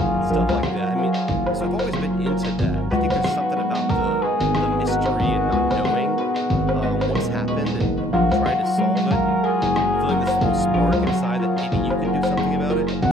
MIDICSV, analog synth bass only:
0, 0, Header, 1, 2, 480
1, 0, Start_track
1, 0, Tempo, 652174
1, 1906, Time_signature, 4, 2, 24, 8
1, 9650, End_track
2, 0, Start_track
2, 0, Title_t, "Analog synth bass"
2, 0, Program_c, 0, 38
2, 0, Note_on_c, 0, 30, 97
2, 201, Note_off_c, 0, 30, 0
2, 223, Note_on_c, 0, 34, 92
2, 344, Note_off_c, 0, 34, 0
2, 360, Note_on_c, 0, 37, 86
2, 453, Note_off_c, 0, 37, 0
2, 946, Note_on_c, 0, 30, 94
2, 1886, Note_off_c, 0, 30, 0
2, 1907, Note_on_c, 0, 32, 100
2, 2122, Note_off_c, 0, 32, 0
2, 2145, Note_on_c, 0, 37, 95
2, 2265, Note_off_c, 0, 37, 0
2, 2278, Note_on_c, 0, 30, 85
2, 2372, Note_off_c, 0, 30, 0
2, 3238, Note_on_c, 0, 32, 87
2, 3804, Note_off_c, 0, 32, 0
2, 3826, Note_on_c, 0, 32, 101
2, 4041, Note_off_c, 0, 32, 0
2, 4065, Note_on_c, 0, 37, 93
2, 4185, Note_off_c, 0, 37, 0
2, 4202, Note_on_c, 0, 30, 86
2, 4294, Note_off_c, 0, 30, 0
2, 4785, Note_on_c, 0, 32, 95
2, 5258, Note_off_c, 0, 32, 0
2, 5262, Note_on_c, 0, 27, 75
2, 5724, Note_off_c, 0, 27, 0
2, 5744, Note_on_c, 0, 30, 101
2, 5960, Note_off_c, 0, 30, 0
2, 5983, Note_on_c, 0, 34, 93
2, 6104, Note_off_c, 0, 34, 0
2, 6121, Note_on_c, 0, 37, 88
2, 6213, Note_off_c, 0, 37, 0
2, 7081, Note_on_c, 0, 30, 87
2, 7646, Note_off_c, 0, 30, 0
2, 7665, Note_on_c, 0, 30, 100
2, 7880, Note_off_c, 0, 30, 0
2, 7907, Note_on_c, 0, 34, 95
2, 8026, Note_off_c, 0, 34, 0
2, 8044, Note_on_c, 0, 37, 85
2, 8135, Note_off_c, 0, 37, 0
2, 8625, Note_on_c, 0, 30, 94
2, 9566, Note_off_c, 0, 30, 0
2, 9588, Note_on_c, 0, 32, 100
2, 9650, Note_off_c, 0, 32, 0
2, 9650, End_track
0, 0, End_of_file